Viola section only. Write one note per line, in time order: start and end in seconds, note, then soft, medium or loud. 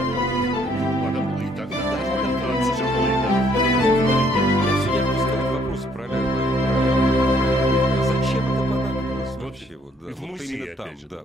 0.00 0.12 A3 medium
0.00 0.63 F4 medium
0.15 0.67 B3 medium
0.67 1.20 C4 medium
0.67 1.20 E4 medium
1.20 1.53 B3 medium
1.20 1.52 D4 soft
1.73 2.74 C4 medium
1.73 2.74 E4 medium
2.78 3.28 C4 medium
2.78 3.30 F4 medium
3.29 3.37 C4 medium
3.29 3.81 E4 medium
3.55 3.63 B3 medium
3.82 4.33 A3 medium
3.82 4.33 D4 medium
4.34 4.88 G3 medium
4.34 4.89 F4 medium
4.89 5.83 G3 medium
4.89 5.85 E4 medium
6.09 9.21 G3 medium
6.09 9.21 E4 medium